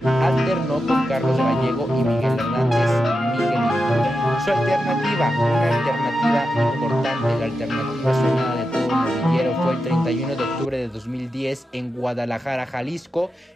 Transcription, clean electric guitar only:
\new Staff \with { instrumentName = "Clean electric guitar" } { \time 4/4 \key bes \major \tempo 4 = 90 r8 <c' e' bes' dis''>16 r8 <c' e' bes' e''>16 r8 <c' e' bes' dis''>8 r4 <c' e' bes' dis''>16 r16 | r8 <c' f' aes' f''>16 r8 <c' f' aes' d''>16 r8 <c' f' aes' d''>8 r4 <c' f' aes' f''>16 r16 | r8 <c' f' aes' d''>16 r8 <c' f' aes' f''>16 r4 <c' f' aes' d''>16 r8. <c' f' aes' d''>16 r16 | r8 <c' e' bes' e''>16 r8 <c' e' bes' dis''>16 r8 <c' e' bes' dis''>8 r4 <c' e' bes' e''>16 r16 | }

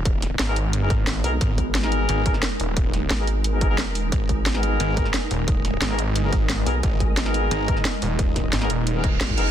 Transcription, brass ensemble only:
\new Staff \with { instrumentName = "Brass ensemble" } { \time 4/4 \key gis \minor \tempo 4 = 177 r4 r16 <b dis' gis' ais'>16 r8. <b dis' gis' ais'>16 r4 <b dis' gis' ais'>16 r16 | r4 r16 <b dis' gis' ais'>4~ <b dis' gis' ais'>16 <b dis' gis' ais'>16 r4 r16 | r4 r16 <b dis' gis' ais'>16 r8. <b dis' gis' ais'>16 <b dis' gis' ais'>16 <b dis' gis' ais'>16 r4 | r4 r16 <b dis' gis' ais'>4~ <b dis' gis' ais'>16 <b dis' gis' ais'>16 r4 r16 |
r4 r16 <b dis' gis' ais'>16 r8. <b dis' gis' ais'>16 r4 <b dis' gis' ais'>16 r16 | r4 r16 <b dis' gis' ais'>4~ <b dis' gis' ais'>16 <b dis' gis' ais'>16 r4 r16 | r4 r16 <b dis' gis' ais'>16 r8. <b dis' gis' ais'>16 r4 <b dis' gis' ais'>16 r16 | }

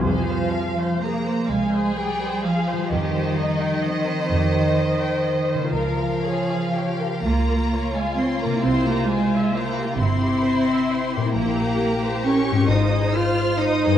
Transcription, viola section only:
\new Staff \with { instrumentName = "Viola section" } { \time 6/8 \key f \minor \tempo 4. = 43 << { c''2.~ | c''2. | bes'2. | c''2.~ |
c''2. | } \\ { aes'16 c''16 f''16 c''16 aes'16 c''16 f''16 c''16 aes'16 c''16 f''16 c''16 | g'16 c''16 ees''16 g''16 ees''16 c''16 g'16 c''16 ees''16 g''16 ees''16 c''16 | f'16 bes'16 des''16 f''16 des''16 bes'16 f'16 bes'16 des''16 f''16 des''16 bes'16 | e'16 g'16 c''16 e''16 c''16 g'16 e'16 g'16 c''16 e''16 c''16 g'16 |
e'16 g'16 bes'16 c''16 bes'16 g'16 f'16 aes'16 c''16 f''16 c''16 aes'16 | } >> }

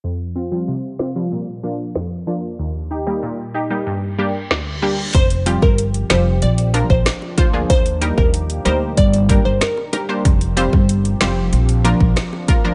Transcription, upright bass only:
\new Staff \with { instrumentName = "Upright bass" } { \clef bass \time 4/4 \key f \dorian \tempo 4 = 94 r1 | r1 | f,,8. g,,8. f,,8 bes,,8. bes,,16 r8 d,8 | ees,8. ees,8. d,8 g,,8. g,,16 r4 |
f,,8. g,,8. f,,8 bes,,8. bes,,16 r8 d,8 | }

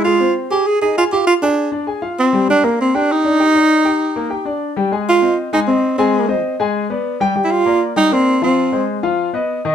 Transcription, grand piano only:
\new Staff \with { instrumentName = "Grand piano" } { \time 4/4 \key f \dorian \tempo 4 = 197 <aes aes'>8 <c' c''>4 <aes' aes''>4 <ees' ees''>8 <aes' aes''>8 <f' f''>8~ | <f' f''>8 <aes' aes''>4 <d' d''>8 <aes' aes''>8 <f' f''>4 <g g'>8 | <g g'>8 <bes bes'>4 <g' g''>4 <d' d''>8 <g' g''>8 <ees' d''>8~ | <ees' d''>8 <g' g''>4 <bes bes'>8 <g' g''>8 <d' d''>4 <g g'>8 |
<aes aes' aes''>4 <c' c'' ees''>4 <aes aes' aes''>8 <c' c'' ees''>4 <aes aes' aes''>8~ | <aes aes' aes''>8 <c' c'' ees''>4 <aes aes' aes''>4 <b b' d''>4 <g g' g''>8 | <g g' g''>4 <bes bes' d''>4 <g g' g''>8 <bes bes' d''>4 <f f' f''>8~ | <f f' f''>8 <aes aes' c''>4 <f f' f''>4 <b b' dis''>4 <dis dis' dis''>8 | }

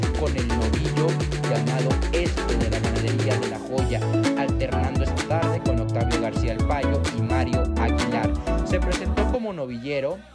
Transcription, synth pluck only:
\new Staff \with { instrumentName = "Synth pluck" } { \time 4/4 \key a \mixolydian \tempo 4 = 128 r1 | r1 | <fis' fis''>8 r16 <e' e''>16 <cis' cis''>8 <e' e''>16 r16 <fis' fis''>8 <e' e''>16 r4 r16 | <e' e''>8 r16 <fis' fis''>16 <e' e''>8 <e' e''>16 r16 <cis' cis''>8 <cis' cis''>16 r8. <e' e''>16 r16 |
<e' e''>8 r16 <d' d''>16 <b b'>8 <d' d''>16 r16 <e' e''>8 <d' d''>16 r4 r16 | }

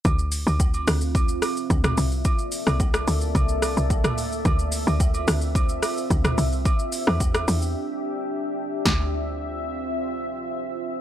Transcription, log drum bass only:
\new Staff \with { instrumentName = "Log drum bass" } { \clef bass \time 4/4 \key d \minor \tempo 4 = 109 d,8. d,8. d,4 r8 d,8 c,8 | r8. c,8. d,8 c,8. c,8. d,8 | d,8. d,8. d,4 r8 d,8 c,8 | r8. e,8. e,8 r2 |
d,1 | }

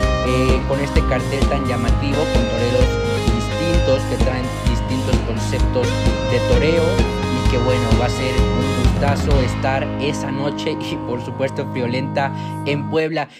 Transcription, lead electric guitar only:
\new Staff \with { instrumentName = "Lead electric guitar" } { \time 4/4 \key aes \major \tempo 4 = 129 ees''8 r2. r8 | r8 c''4. bes'8. aes'8. c''8~ | c''8 r2. r8 | r8 c''4. bes'4 aes'8 aes'8~ |
aes'2. r4 | r1 | r1 | }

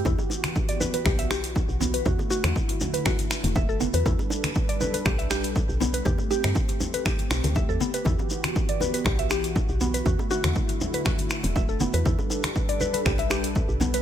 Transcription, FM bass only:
\new Staff \with { instrumentName = "FM bass" } { \clef bass \time 4/4 \key e \minor \tempo 4 = 120 e,16 r4. r16 b,,4~ b,,16 b,,8. | e,16 r8 e,16 r4. r16 e,,4 e,16 | e,16 r4. r16 b,,4~ b,,16 b,,8. | e,16 r8 g,16 r4. b,,16 d,8 e,16 r8 |
e,16 r4. r16 b,,4~ b,,16 b,,8. | e,16 r8 e,16 r4. r16 e,,4 e,16 | e,16 r4. r16 b,,4~ b,,16 b,,8. | }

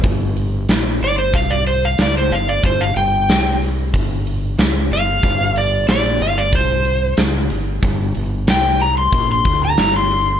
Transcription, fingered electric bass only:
\new Staff \with { instrumentName = "Fingered electric bass" } { \clef bass \time 4/4 \key g \minor \tempo 4 = 92 g,,4 bes,,8 g,,8 c,4 cis,8 g,,8 | g,,8 g,,8 c,4 g,,4 cis,8 g,,8 | g,,4 bes,,8 g,,8 c,4 cis,8 g,,8 | g,,8 g,,8 c,4 bes,,8 d,8 g,,4 | }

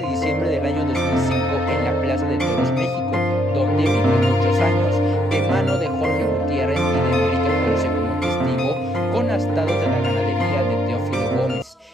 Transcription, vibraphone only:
\new Staff \with { instrumentName = "Vibraphone" } { \time 4/4 \key g \minor \tempo 4 = 165 f''8 d''8 ees''8 f''8 a''8 f''8 c''8 f''8 | f''8 d''8 ees''8 f''8 a''8 f''8 c''8 f''8 | f''8 c''8 d''8 f''8 g''8 f''8 bes'8 f''8 | f''8 c''8 d''8 f''8 g''8 f''8 bes'8 f''8 |
f''8 d''8 ees''8 f''8 a''8 f''8 c''8 f''8 | f''8 d''8 ees''8 f''8 a''8 f''8 c''8 f''8 | f''8 c''8 d''8 f''8 g''8 f''8 bes'8 f''8 | f''8 c''8 d''8 f''8 g''8 f''8 bes'8 f''8 | }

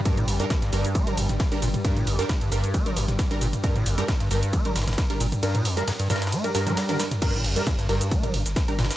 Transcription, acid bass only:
\new Staff \with { instrumentName = "Acid bass" } { \clef bass \time 4/4 \key g \minor \tempo 4 = 134 g,16 bes,16 f,16 g,16 g,16 g,16 g,8 bes16 f16 f,16 r8. bes,16 r16 | g,16 bes,16 f,16 g,16 g,16 g,16 g,8 bes16 f16 f,16 r8. bes,16 r16 | g,16 bes,16 f,16 g,16 g,16 g,16 g,8 bes16 f16 f,16 r8. bes,16 r16 | g,16 bes,16 f,16 g,16 g,16 g,16 g,8 bes16 f16 g,16 g8 cis16 g16 r16 |
g,16 bes,16 f,16 g,16 g,16 g,16 g,8 bes16 f16 f,16 r8. bes,16 r16 | }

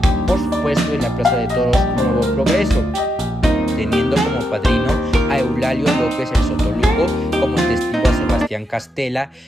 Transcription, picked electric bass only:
\new Staff \with { instrumentName = "Picked electric bass" } { \clef bass \time 7/8 \key ees \major \tempo 4 = 124 ees,8 ees,4. bes,,4. | bes,,8 d,2 r8 bes,,8 | ees,2 r8 ees,8 ees,8 | ees,2 r8 ees,8 bes,,8 |
ees,2 r8 ees,8 ees,8 | }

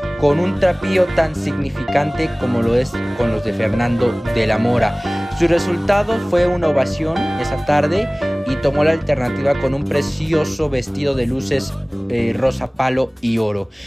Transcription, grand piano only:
\new Staff \with { instrumentName = "Grand piano" } { \time 4/4 \key g \dorian \tempo 4 = 114 d''2~ d''8 r4 f''8~ | f''2 d''4 c''4 | d''8 e''8 f''8 g''2 r8 | r8 d''4 g''4 r8 e''8 d''8~ |
d''2~ d''8 r4. | r1 | }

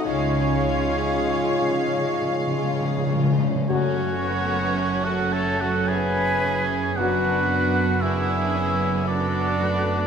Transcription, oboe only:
\new Staff \with { instrumentName = "Oboe" } { \time 3/4 \key fis \minor \tempo 4 = 55 cis''2~ cis''8 r8 | cis''4~ cis''16 fis''16 a''16 fis''16 gis''4 | fis''4 e''4 d''4 | }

